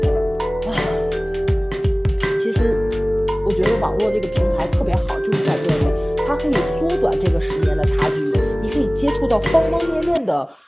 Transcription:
Already playing: A4
0.02 E1 E3 D4 F#4, kick, closed hi-hat, maracas
0.07 G4 D5
0.15 E5
0.40 B4, closed hi-hat, high woodblock, maracas
0.62 closed hi-hat
0.73 E3 D4 F#5, closed hi-hat, maracas
0.78 G4 A4 D5, cross-stick
0.86 E5
1.12 G4, closed hi-hat, maracas
1.34 closed hi-hat
1.48 kick, closed hi-hat, maracas
1.72 cross-stick
1.82 kick, closed hi-hat, maracas
2.05 F#1, kick
2.09 closed hi-hat
2.18 closed hi-hat, maracas
2.22 G4, cross-stick
2.54 G1 G3 D4 F4, kick, closed hi-hat, maracas
2.59 A#3 A4
2.91 G1, closed hi-hat, maracas
3.28 closed hi-hat, high woodblock, maracas
3.50 closed hi-hat
3.61 G3 D4 F4 C5, closed hi-hat, maracas
3.66 A#4, cross-stick
3.74 C5
4.00 D1 C5, closed hi-hat, maracas
4.23 closed hi-hat
4.35 D1 D3 D4 E4, kick, closed hi-hat, maracas
4.39 F4 C5
4.60 cross-stick
4.72 A1, kick, closed hi-hat, maracas
4.94 kick, closed hi-hat
5.07 G4, closed hi-hat, maracas
5.33 snare
5.44 D3 D4 E4 A4, closed hi-hat, maracas
5.48 F4 C5, snare
5.64 D#1, closed hi-hat
5.69 snare
5.80 E1 E3 E4 F#4, kick, closed hi-hat, maracas
5.84 G4 D5
6.18 B4, closed hi-hat, high woodblock, maracas
6.40 closed hi-hat
6.52 E3 E4 F#5, cross-stick, closed hi-hat, maracas
6.57 G4 C#5
6.90 G4, closed hi-hat, maracas
7.12 closed hi-hat
7.25 kick, closed hi-hat, maracas
7.50 cross-stick
7.59 F#4, kick, closed hi-hat, maracas
7.66 G4
7.83 F#1, kick, closed hi-hat
7.97 closed hi-hat, maracas
8.02 G4, cross-stick
8.32 G1 G3 D4 F4 A#4, kick, closed hi-hat, maracas
8.37 A#3 A4
8.70 G1, closed hi-hat, maracas
9.07 A#4, closed hi-hat, high woodblock, maracas
9.30 closed hi-hat
9.42 G3 D4 F4, closed hi-hat, maracas
9.46 A#4 B4, cross-stick
9.54 C5
9.79 D1 F4, closed hi-hat, maracas
10.03 closed hi-hat
10.14 D3

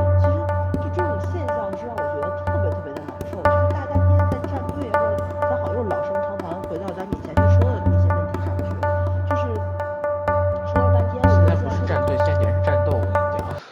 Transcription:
0.24 tabla na
0.49 tabla na
0.74 tabla ke
0.99 tabla na
1.24 tabla te
1.48 tabla na
1.73 tabla te
1.98 tabla na
2.23 tabla na
2.47 tabla na, tabla ge
2.72 tabla te
2.97 tabla te
3.08 tabla te
3.21 tabla ke
3.33 tabla te
3.45 tabla na, tabla ge
3.70 tabla te
3.95 tabla tin, tabla ge
4.19 tabla na
4.32 tabla ke
4.44 tabla te
4.56 tabla te
4.69 tabla ke
4.82 tabla te
4.94 tabla na
5.18 tabla ke
5.31 tabla te
5.42 tabla na
5.67 tabla te
5.91 tabla na
6.15 tabla na
6.40 tabla te
6.51 tabla te
6.64 tabla ke
6.76 tabla te
6.88 tabla te
7.00 tabla te
7.13 tabla ke
7.25 tabla te
7.37 tabla na, tabla ge
7.62 tabla te
7.86 tabla tin, tabla ge
8.10 tabla na
8.34 tabla te
8.47 tabla te
8.59 tabla ke
8.71 tabla te
8.83 tabla na
9.07 tabla te
9.31 tabla na
9.56 tabla te
9.80 tabla na
10.04 tabla na
10.28 tabla na, tabla ge
10.52 tabla ge
10.76 tabla na, tabla ge
11.00 tabla te
11.24 tabla na, tabla ge
11.48 tabla te
11.72 tabla tin, tabla ge
11.96 tabla na
12.08 tabla ke
12.20 tabla na
12.43 tabla ke
12.67 tabla na
12.91 tabla ke
13.03 tabla te
13.15 tabla na
13.39 tabla ke
13.51 tabla te

